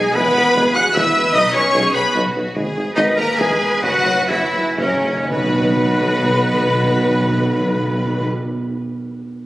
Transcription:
Already playing: french horn section G#3, cello section D#4, viola section G#4, violin section G#4 G#5, oboe G#4, flute G#5
0.04 double bass section B1
0.13 tuba E1, double bass section E2, french horn section B3, cello section E4, oboe B4, viola section B4, violin section B4 B5, flute B5
0.24 double bass section E2
0.35 tuba E1, double bass section E2
0.44 double bass section E2
0.55 tuba E1, double bass section E2, cello section G#4
0.64 double bass section E2
0.74 tuba E1, double bass section E2, french horn section F#4, violin section F#5 F#6, viola section F#5, oboe F#5, flute F#6
0.84 double bass section E2
0.94 tuba E1, double bass section E2, french horn section E4, cello section B4, oboe E5, viola section E5, violin section E5 E6, flute E6
1.04 double bass section E2
1.14 tuba E1, double bass section E2
1.23 double bass section E2
1.32 double bass section B1, tuba B1, timpani B2, french horn section D#4, viola section D#5, oboe D#5, violin section D#5 D#6, flute D#6
1.43 double bass section B1
1.53 double bass section B1, tuba B1, french horn section C#4, oboe C#5, viola section C#5, violin section C#5 C#6, flute C#6
1.64 double bass section B1
1.73 double bass section B1, tuba B1, cello section G#4
1.83 double bass section B1
1.94 tuba B1, double bass section B1, french horn section B3, viola section B4, oboe B4, violin section B4 B5, flute B5
2.05 double bass section B1
2.14 tuba B1, double bass section B1, cello section F#4
2.25 double bass section B1
2.35 double bass section B1, tuba B1
2.45 double bass section B1
2.55 double bass section G#1, tuba G#1, cello section G#4
2.65 double bass section G#1
2.75 double bass section G#1, tuba G#1
2.85 double bass section G#1
2.95 double bass section G#1, tuba G#1, french horn section D#3, oboe D#4, viola section D#4, violin section D#4 D#5, cello section B4, flute D#5
3.07 double bass section G#1
3.15 double bass section G#1, tuba G#1, french horn section A#3, oboe A#4, viola section A#4, violin section A#4 A#5
3.19 flute A#5
3.29 double bass section G#1
3.38 tuba E1, double bass section E2, french horn section G#3, viola section G#4, violin section G#4 G#5, oboe G#4, flute G#5
3.50 double bass section E2
3.59 tuba E1, double bass section E2
3.72 double bass section E2
3.82 tuba F#1, double bass section F#2, timpani F#2, french horn section F#3, violin section F#4 F#5, viola section F#4, oboe F#4, flute F#5
3.93 double bass section F#2
4.05 tuba F#1, double bass section F#2
4.17 double bass section F#2
4.28 tuba F#1, double bass section F#2, french horn section E3, violin section E4 E5, viola section E4, oboe E4, cello section F#4, flute E5
4.41 double bass section F#2
4.52 tuba F#1, double bass section F#2
4.65 double bass section F#2
4.77 tuba F#1, double bass section F#2, timpani F#2, french horn section C#3, viola section C#4, violin section C#4 C#5, oboe C#4, cello section A#4, flute C#5
4.87 timpani F#2, double bass section F#2
4.97 timpani F#2
5.04 tuba F#1, double bass section F#2, timpani F#2
5.17 timpani F#2, double bass section F#2
5.30 tuba B1, double bass section B1, cello section B2, timpani B2, french horn section B3, violin section B3 B4, oboe F#4, viola section B4, flute B5
5.38 timpani B2
5.46 timpani B2
5.54 timpani B2
5.62 timpani B2
5.69 timpani B2
5.77 timpani B2
5.84 timpani B2
5.92 timpani B2
5.99 timpani B2
6.07 timpani B2
6.14 timpani B2
6.22 timpani B2
6.30 timpani B2
6.37 timpani B2
6.45 timpani B2
6.52 timpani B2
6.60 timpani B2
6.68 timpani B2
6.75 timpani B2
6.82 timpani B2
6.90 timpani B2
6.98 timpani B2
7.05 timpani B2
7.13 timpani B2
7.21 timpani B2
7.29 timpani B2
7.37 timpani B2
7.44 timpani B2
7.52 timpani B2
7.60 timpani B2
7.68 timpani B2
7.75 timpani B2
7.83 timpani B2
7.90 timpani B2
7.98 timpani B2
8.05 timpani B2
8.13 timpani B2
8.20 timpani B2

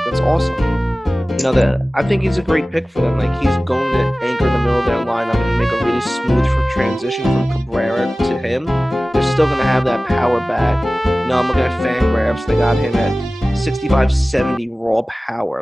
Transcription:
Already playing: trumpet D5
0.11 upright bass C2, nylon-string guitar F3 C4 F4 A4, trumpet C5
0.36 nylon-string guitar F3 C4 F4 A4, trumpet C5
0.58 upright bass A#1, nylon-string guitar A#2 D3 F3 A#3 D4 A#4, trumpet A#4
1.05 upright bass F2, nylon-string guitar F3 A#3 D4 A#4
1.29 nylon-string guitar F3 A#3 D4 A#4
1.52 upright bass C2, nylon-string guitar C3 G3 A#3 E4 A#4
2.00 upright bass C2, nylon-string guitar G3 A#3 E4 A#4
2.24 nylon-string guitar G3 A#3 E4 A#4
2.48 upright bass F2, nylon-string guitar F3 C4 F4 A4
2.95 upright bass C2, nylon-string guitar F3 C4 F4 A4, trumpet E4
3.19 nylon-string guitar F3 C4 F4 A4, trumpet F4
3.44 upright bass F2, nylon-string guitar F3 C4 F4 G#4, trumpet G#4
3.71 trumpet C5
3.92 upright bass C2, nylon-string guitar F3 C4 F4 G#4
4.11 trumpet C5
4.18 trumpet A#4
4.40 upright bass C#2, nylon-string guitar C#3 F3 C#4 F4 G#4, trumpet G#4
4.66 trumpet G4
4.85 upright bass F2, nylon-string guitar F3 C#4 F4 G#4
4.89 trumpet E4
5.05 trumpet G4
5.14 trumpet F4
5.33 upright bass A#1, nylon-string guitar A#2 F3 A#3 C#4 F4 A#4, trumpet A#4
5.61 trumpet C#5
5.80 upright bass F2, nylon-string guitar A#3 C#4 F4 A#4, trumpet G#4
6.05 nylon-string guitar A#3 C#4 F4 A#4, trumpet A#4
6.28 upright bass C2, nylon-string guitar C3 G3 C4 E4 G4, trumpet C5
6.76 upright bass G2, nylon-string guitar G3 C4 E4 G4, violin section E4
7.01 violin section G4
7.24 upright bass C2, nylon-string guitar C3 G3 C4 E4 G4, violin section E4
7.49 violin section F4
7.72 upright bass G2, nylon-string guitar G3 C4 E4 G4, violin section G4
7.96 nylon-string guitar G3 C4 E4 G4
8.19 upright bass F2, nylon-string guitar F3 C4 F4 G#4
8.67 upright bass C2, nylon-string guitar F3 C4 F4 G#4, trumpet E4
8.90 nylon-string guitar F3 C4 F4 G#4, trumpet F4
9.14 upright bass C2, nylon-string guitar C3 F3 C4 F4 G#4, trumpet G#4
9.38 trumpet G4
9.61 upright bass C2, nylon-string guitar G3 C4 E4 G4
9.85 nylon-string guitar G3 C4 E4 G4, trumpet G4
10.07 upright bass F2, nylon-string guitar F3 C4 F4 G#4, trumpet F4
10.57 upright bass C2, nylon-string guitar F3 C4 F4 G#4, trumpet E4
10.82 nylon-string guitar F3 C4 F4 G#4, trumpet A4
11.04 upright bass F2, nylon-string guitar F3 C4 F4 A4
11.32 trumpet G4
11.53 upright bass E2, nylon-string guitar F3 C4 F4 A4, trumpet F4
11.78 nylon-string guitar F3 C4 F4 A4, trumpet F#4
12.00 upright bass D2, nylon-string guitar D3 F#3 C4 D4 A4
12.24 violin section D4
12.47 upright bass A1, nylon-string guitar F#3 C4 D4 A4, violin section A4
12.71 nylon-string guitar F#3 C4 D4 A4
12.93 upright bass G1, nylon-string guitar G2 D3 G3 A#3 D4 G4, violin section G4
13.20 violin section F4
13.41 upright bass B1, nylon-string guitar G3 A#3 D4 G4, violin section G4
13.89 upright bass C2, nylon-string guitar C3 G3 C4 E4 G4
14.37 upright bass E2, nylon-string guitar G3 C4 E4 G4, trumpet G4

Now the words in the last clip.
That's awesome. You know that I think he's a great pick for them. Like he's going to anchor in the middle of their lineup and make a really smooth transition from Cabrera to him. They're still going to have that power bat. You know, I'm looking at Fangraphs. They got him at 65, 70 raw power.